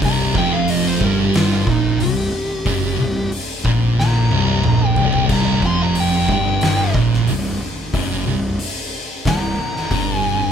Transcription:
0.02 C1 C2 A#5, kick, open hi-hat
0.35 F1 F2 G5, kick
0.53 F5
0.68 D#5, open hi-hat
0.87 C5
1.00 G1 G2 A#4, kick
1.20 G4
1.34 F4, snare, open hi-hat
1.53 F4
1.67 A#1 A#2 D#4, kick
2.00 C1 C2 G4, open hi-hat
2.65 F#1 F#2, kick, open hi-hat
2.99 C1 C2
3.32 open hi-hat
3.64 A#1 A#2, kick
4.00 A#5, snare
4.31 C1 C2, high tom
4.47 high tom
4.64 A#1 A#2, mid tom
4.88 G5
4.96 C1 C2, floor tom
5.13 floor tom
5.29 C1 C2 A#5, kick, crash
5.62 F1 F2, kick
5.66 C6
5.83 A#5
5.95 open hi-hat
6.00 G5
6.28 G1 G2, kick
6.33 G5
6.61 snare, open hi-hat
6.94 A#1 A#2, kick
7.13 snare
7.27 C1 C2, open hi-hat
7.94 F#1 F#2, kick, open hi-hat
8.26 C1 C2
8.59 open hi-hat
9.25 C1 C2 A#5, kick, snare, open hi-hat
9.76 snare
9.91 G1 G2, kick, open hi-hat
10.18 G#5

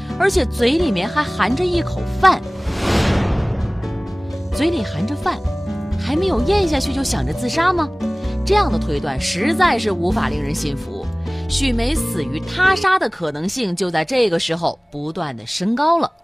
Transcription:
Already playing: D2 D3
0.09 G3 B3 F#4, cross-stick, snare
0.33 D2, snare
0.56 C#5, kick, snare
0.79 E2 E3 G3 D4 F#4 D5, kick, cross-stick, snare
1.03 E5, snare
1.25 G3 D4 F#4, snare
1.50 B1 F#5, kick, cross-stick, snare
1.73 B1 B2 D5, kick, snare
1.97 G3 D4 F#4, snare
2.19 E2, cross-stick, snare
2.42 C#5, kick, snare
2.66 F#2 F#3 C#4 E4 A4, kick, snare
2.90 snare
3.13 C#4 E4 A4, cross-stick, snare
3.36 A1, kick, snare
3.59 A1 F#3, kick, snare
3.82 C#4 E4 A4, cross-stick, snare
4.06 F#2, snare
4.29 kick, snare
4.33 C#5
4.51 G2 G3 D4 F#4 B4 D5, kick, cross-stick, snare
4.75 snare
4.79 E5
4.98 D4 F#4 B4, snare
5.21 D2, kick, cross-stick, snare
5.27 F#5
5.44 F#2 D3 D5, kick, snare
5.66 G#3 D#4 G4, snare
5.91 F2, cross-stick, snare
6.13 G3 D4 F#4 C5, kick, snare
6.36 E2 E3 D5, kick, snare
6.62 E5, snare
6.83 G3 D4 F#4, cross-stick, snare
7.07 B1, kick, snare
7.12 F#5
7.30 C#2 B2, kick, snare
7.35 D5
7.53 D4 E4 A#4, cross-stick, snare
7.76 F#2, snare
8.00 A3 D4 F#4 C#5, kick, snare
8.22 B1 B2, kick, cross-stick, snare
8.47 snare
8.52 D5
8.69 A3 D4 F#4, snare
8.94 F#2, kick, cross-stick, snare
9.17 F#2 F#3, kick, snare
9.40 A3 D4 F#4, snare
9.63 F#2, cross-stick, snare
9.86 kick, snare
10.09 A1 A3 C4 G4 B4, kick, snare
10.33 snare
10.56 C4 G4 B4, cross-stick, snare
10.79 E2, kick, snare
11.02 E2 E3, kick, snare
11.26 D#4 F#4 A4, cross-stick, snare
11.49 F1, snare
11.72 kick, snare
11.95 A#1 A#3 D4 A4 C5, kick, cross-stick, snare
12.18 snare
12.42 snare
12.46 A#4
12.64 F2 D4 G#4 A4 C5, kick, cross-stick, snare

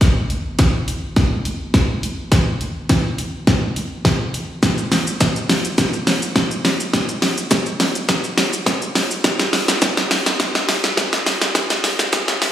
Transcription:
0.01 kick, snare, closed hi-hat
0.30 closed hi-hat
0.59 kick, snare, closed hi-hat
0.88 closed hi-hat
1.16 kick, snare, closed hi-hat
1.45 closed hi-hat
1.74 kick, snare, closed hi-hat
2.03 closed hi-hat
2.32 kick, snare, closed hi-hat
2.61 closed hi-hat
2.89 kick, snare, closed hi-hat
3.18 closed hi-hat
3.47 kick, snare, closed hi-hat
3.76 closed hi-hat
4.05 kick, snare, closed hi-hat
4.34 closed hi-hat
4.63 kick, snare, closed hi-hat, shaker
4.78 shaker
4.92 snare, open hi-hat, shaker
5.07 shaker
5.20 kick, snare, closed hi-hat, shaker
5.36 shaker
5.50 snare, open hi-hat, shaker
5.65 shaker
5.78 kick, snare, closed hi-hat, shaker
5.93 shaker
6.07 snare, open hi-hat, shaker
6.22 shaker
6.36 kick, snare, closed hi-hat, shaker
6.51 shaker
6.65 snare, open hi-hat, shaker
6.80 shaker
6.93 kick, snare, closed hi-hat, shaker
7.09 shaker
7.22 snare, open hi-hat, shaker
7.38 shaker
7.51 kick, snare, closed hi-hat, shaker
7.66 shaker
7.80 snare, open hi-hat, shaker
7.95 shaker
8.09 kick, snare, closed hi-hat, shaker
8.24 shaker
8.38 snare, open hi-hat, shaker
8.53 shaker
8.66 kick, snare, closed hi-hat, shaker
8.82 shaker
8.95 snare, open hi-hat, shaker
9.11 shaker
9.24 kick, snare, closed hi-hat, shaker
9.39 snare, shaker
9.53 snare, open hi-hat, shaker
9.68 snare, shaker
9.82 kick, snare, closed hi-hat, shaker
9.97 snare, shaker
10.11 snare, open hi-hat, shaker
10.26 snare, shaker
10.40 kick, snare, closed hi-hat, shaker
10.55 snare, shaker
10.69 snare, open hi-hat, shaker
10.84 snare, shaker
10.97 kick, snare, closed hi-hat, shaker
11.13 snare, shaker
11.26 snare, open hi-hat, shaker
11.41 snare, shaker
11.55 kick, snare, closed hi-hat, shaker
11.70 snare, shaker
11.84 snare, open hi-hat, shaker
11.99 snare, shaker
12.13 kick, snare, closed hi-hat, shaker
12.28 snare, shaker
12.42 snare, open hi-hat, shaker

